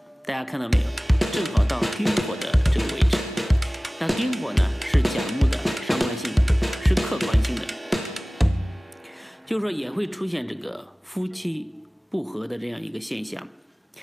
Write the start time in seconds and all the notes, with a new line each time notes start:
0.73 kick, ride
0.97 ride
1.10 kick
1.21 snare, ride
1.34 snare
1.45 ride
1.57 kick
1.69 ride
1.82 snare
1.92 ride
2.05 snare
2.17 snare, ride
2.41 ride
2.54 kick
2.65 kick, ride
2.78 snare
2.89 ride
3.01 kick
3.13 snare, ride
3.37 snare, ride
3.50 kick
3.62 ride
3.74 ride
3.85 ride
4.09 snare, ride
4.21 ride
4.33 ride
4.57 kick, ride
4.81 ride
4.94 kick
5.05 snare, ride
5.18 snare
5.29 ride
5.41 kick
5.53 ride
5.65 snare
5.77 ride
5.89 snare
6.01 snare, ride
6.25 ride
6.37 kick
6.48 kick, ride
6.62 snare
6.73 ride
6.86 kick
6.97 snare, ride
7.21 snare, ride
7.33 kick
7.44 ride
7.57 ride
7.69 ride
7.92 snare, ride
8.05 ride
8.16 ride
8.41 kick, floor tom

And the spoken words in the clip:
大家看到没有？正好到丁火的这个位置。那丁火呢是甲木的伤官星，是客观性的，就是说也会出现这个夫妻不和的这样一个现象。